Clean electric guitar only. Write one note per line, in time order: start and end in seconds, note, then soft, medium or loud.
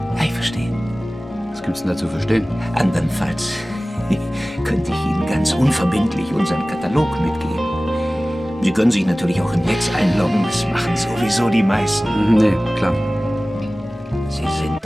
4.92 5.21 G4 medium
5.21 5.50 D#4 medium
5.52 5.57 F4 medium
5.67 5.94 G4 medium
5.96 6.01 F4 medium
6.10 6.38 G4 medium
6.39 6.97 G4 medium
6.98 7.58 A#4 medium
7.58 7.85 C5 medium
7.88 9.02 C5 medium
9.68 9.94 G#4 medium
9.98 10.24 D#4 medium
10.27 10.43 F4 medium
10.44 10.70 G4 medium
10.74 10.86 F4 medium
10.87 11.15 G4 medium
11.16 11.71 G4 medium
11.78 12.03 G#4 medium
12.06 12.35 A#4 medium
12.37 12.65 C5 medium
12.66 13.79 C5 medium
14.46 14.74 G4 medium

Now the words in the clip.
Ja, ich verstehe. Was gibt's denn da zu verstehen? Andernfalls könnte ich Ihnen ganz unverbindlich unseren Katalog mitgeben. Sie können sich natürlich auch im Netz einloggen, das machen sowieso die meisten. Nee, klar. Sie sind